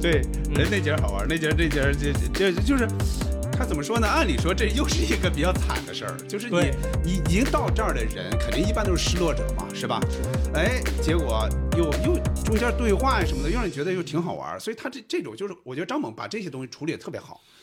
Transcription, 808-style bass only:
0.02 A#1
0.13 G1
0.55 G2
0.98 G1
1.51 G1
1.83 G1
2.04 D2
2.15 G1
2.57 G1
2.79 G2
3.00 G1
3.21 C2
3.43 C3
3.53 C2
3.96 C2
4.38 C2
4.92 C2
5.23 C2
5.55 C2
6.62 G1
6.83 A#1
6.94 G1
7.26 G1
7.57 D3
7.68 G1
8.32 G1
8.64 G1
8.85 G1
9.06 G1
10.02 C2
10.23 C3
10.34 C2
10.66 C2
11.08 C2
11.72 C2
12.04 C2
12.25 C2
12.47 C2
13.21 G1

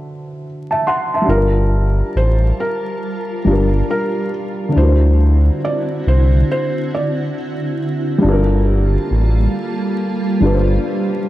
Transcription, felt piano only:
1.29 A#4
2.17 C5
2.60 A#4
3.91 A#4
4.78 C5
5.65 D5
6.08 C5
6.52 C5
6.95 D5

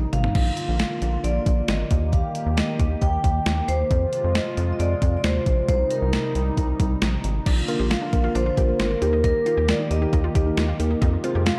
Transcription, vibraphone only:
0.13 F5
0.80 F5
1.24 D5
1.68 D#5
2.12 F5
2.57 D#5
3.01 G5
3.68 C5
4.35 D#5
4.73 D#5
4.79 D5
5.17 D5
5.24 C5
5.68 C5
5.91 A#4
7.91 F5
8.35 C5
8.79 A#4
9.24 A#4
9.69 D5
9.91 D#5
11.46 F5

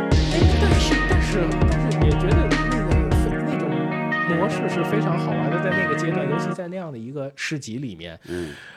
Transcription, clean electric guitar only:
Already playing: F3 G#3 C#4 F4 F5
0.12 D#3
0.31 F#3
0.51 A#3
0.71 D#4
0.91 D#5
1.11 D#3
1.31 F#3
1.51 A#3
1.71 D#3
1.91 F#3
2.11 A#3
2.31 D#4
2.51 D#5
2.71 D#3
2.91 F#3
3.11 A#3
3.32 D#3
3.51 F#3
3.71 A#3
3.91 D#4
4.12 D#5
4.31 D#3
4.51 F#3
4.72 A#3
4.91 D#3
5.12 F#3
5.32 A#3
5.52 D#4
5.72 D#5
5.91 D#3
6.12 F#3
6.32 A#3

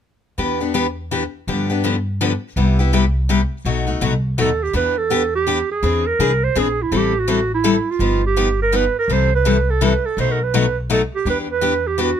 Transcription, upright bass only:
0.38 E2
1.47 G2
2.56 C2
3.65 B1
4.01 C2
4.38 D#2
4.74 E2
5.83 E2
6.19 C2
6.55 A#1
6.91 A1
7.99 G1
9.08 C2
10.17 B1
11.25 E2

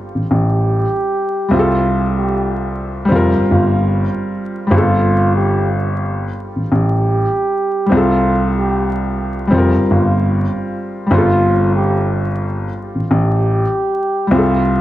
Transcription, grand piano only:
0.15 A1
0.31 A1
1.51 C2
3.11 F1
3.35 G1
3.51 G1
4.71 G1
6.56 A1
6.72 A1
7.92 C2
9.52 F1
9.76 G1
9.91 G1
11.11 G1
12.95 A1
13.11 A1
14.31 C2

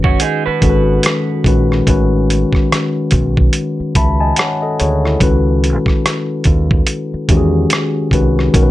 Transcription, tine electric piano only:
Already playing: D#3 G#3 C#4 F#4 B4
0.61 D#3 G#3 C#4 F#4 A4
0.70 B4
1.45 D#3 G#3 C#4 F#4 B4
1.87 D#3 G#3 C#4 F#4 B4
3.96 E5 A5 B5
4.20 D#5 G#5 A5
4.38 C#5 F#5
4.62 A4 D#5
4.80 G#4 C#5
5.04 E4 A4
5.20 D#3 G#3 C#4 F#4 B4
7.28 D#3 G#3 C#4 F#4 G4
7.37 G#4
8.12 D#3 G#3 C#4 F#4 B4
8.53 D#3 G#3 C#4 F#4 A#4
8.62 B4

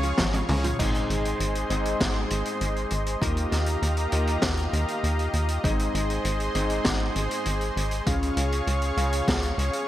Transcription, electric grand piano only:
Already playing: C#3 C#4 F4 G#4 F5
0.79 G#2 C4 D#4 G#4 D#5
1.70 G#2 C4 D#4 G#4 D#5
3.21 D#3 A#3 F4 G4 D#5
4.12 D#3 A#3 F4 G4 D#5
5.64 G#2 C4 D#4 G#4 D#5
6.55 G#2 C4 D#4 G#4 D#5
8.06 C#3 C#4 F4 G#4 F5
8.97 C#3 C#4 F4 G#4 F5

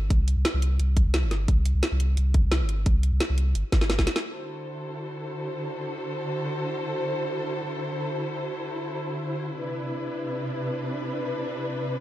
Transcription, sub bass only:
0.10 C2
0.37 C2
0.54 C2
0.79 C2
1.06 C2
1.23 G1
1.48 C2
1.75 C2
1.92 C2
2.17 C2
2.43 C2
2.61 G1
2.86 C2
3.12 C2
3.30 C2
3.55 G1
3.81 G1
3.99 C2

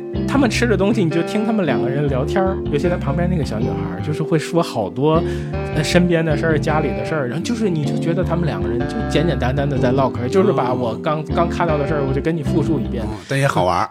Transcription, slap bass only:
0.15 C2
0.35 A1
0.54 C2
0.92 C3
2.07 D2
2.46 D2
2.65 A1
2.84 C2
3.23 D2
3.42 C2
3.61 G1
3.99 G2
5.15 D2
5.53 D2
5.72 A1
5.92 C2
6.30 C2
6.49 A1
6.69 C2
7.07 C3
8.22 D2
8.61 D2
8.80 A1
8.99 C2
9.38 D2
9.57 C2
9.76 G1
10.15 G2
11.30 D2
11.69 D2
11.88 A1
12.07 C2
12.46 C2
12.65 A1
12.84 C2

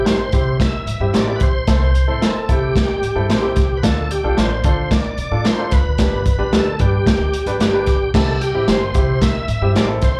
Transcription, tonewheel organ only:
0.08 C5
0.62 E5
1.16 D5
1.36 B4
1.43 C5
2.23 A4
2.51 G4
3.31 G4
3.77 B4
3.85 A4
4.11 G4
4.39 C5
4.92 D5
5.46 C5
5.72 B4
6.53 A4
6.80 G4
7.61 G4
8.15 A4
8.41 G4
8.70 C5
9.23 E5
9.76 D5
10.03 C5

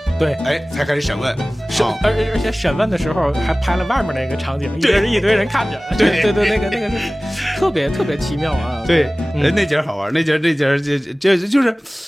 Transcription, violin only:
Already playing: D5
0.09 E5
1.39 G5
1.59 E5
1.71 G5
2.04 F5
3.35 G5
3.54 E5
3.66 D5
3.98 E5
5.27 C5
5.46 A5
5.60 G5
5.80 F#5
6.13 E5
6.27 F#5
6.45 G5
6.57 F#5
6.77 G5
7.09 E5
7.21 E5
7.40 F#5
7.54 E5
7.74 D5
7.87 D#5
8.38 G5
8.52 F#5
8.71 G5
8.84 F#5
9.05 E5
9.17 E5
9.37 F#5
9.51 E5
9.70 D5

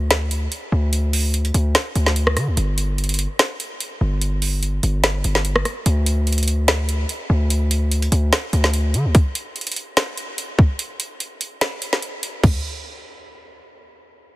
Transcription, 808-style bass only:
Already playing: D2
0.72 D2
1.54 D2
1.96 D2
2.37 D3
2.48 D2
2.57 G1
4.01 G1
4.83 G1
5.24 G1
5.86 D2
7.30 D2
8.12 D2
8.53 D2
8.94 D3
9.05 D2

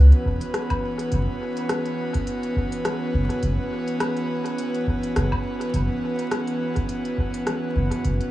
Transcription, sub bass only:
Already playing: C#2
0.26 E1
1.12 F#1
3.14 F#1
3.43 F#1
5.16 F#1
5.74 F#1
7.76 F#1
8.05 F#1

